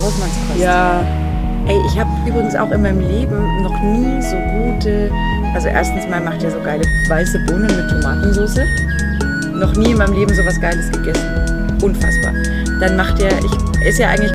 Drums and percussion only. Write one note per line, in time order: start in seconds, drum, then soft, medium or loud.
6.83 kick loud
6.83 closed hi-hat medium
7.05 closed hi-hat medium
7.26 closed hi-hat loud
7.48 cross-stick medium
7.48 closed hi-hat medium
7.69 finger snap medium
7.69 snare loud
7.69 closed hi-hat medium
7.91 kick loud
8.02 closed hi-hat medium
8.23 kick medium
8.34 closed hi-hat medium
8.56 kick loud
8.56 closed hi-hat medium
8.77 closed hi-hat medium
8.99 closed hi-hat loud
9.21 cross-stick medium
9.21 closed hi-hat medium
9.42 closed hi-hat medium
9.64 kick loud
9.75 closed hi-hat medium
9.85 finger snap loud
9.85 snare loud
9.96 kick medium
9.96 closed hi-hat medium
10.07 closed hi-hat medium
10.29 kick loud
10.29 closed hi-hat medium
10.50 closed hi-hat medium
10.72 closed hi-hat loud
10.93 cross-stick medium
10.93 closed hi-hat medium
11.15 finger snap medium
11.15 snare loud
11.15 closed hi-hat medium
11.37 kick loud
11.47 closed hi-hat medium
11.69 kick loud
11.80 closed hi-hat medium
12.01 kick loud
12.01 closed hi-hat medium
12.23 closed hi-hat medium
12.44 closed hi-hat loud
12.66 closed hi-hat medium
12.88 closed hi-hat medium
13.09 kick loud
13.20 closed hi-hat medium
13.30 finger snap loud
13.30 snare loud
13.41 kick loud
13.41 closed hi-hat medium
13.52 kick medium
13.52 cross-stick loud
13.52 closed hi-hat medium
13.59 closed hi-hat medium
13.67 closed hi-hat soft
13.74 kick loud
13.74 closed hi-hat medium
13.95 closed hi-hat medium
14.17 closed hi-hat medium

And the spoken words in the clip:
Hausmannskost. Ja, Ey, ich habe übrigens auch in meinem Leben noch nie so gute. Also, erstens mal macht er so geile weiße Bohnen mit Tomatensauce. Noch nie in meinem Leben so was Geiles gegessen. Unfassbar. Dann macht er, ich ist ja eigentlich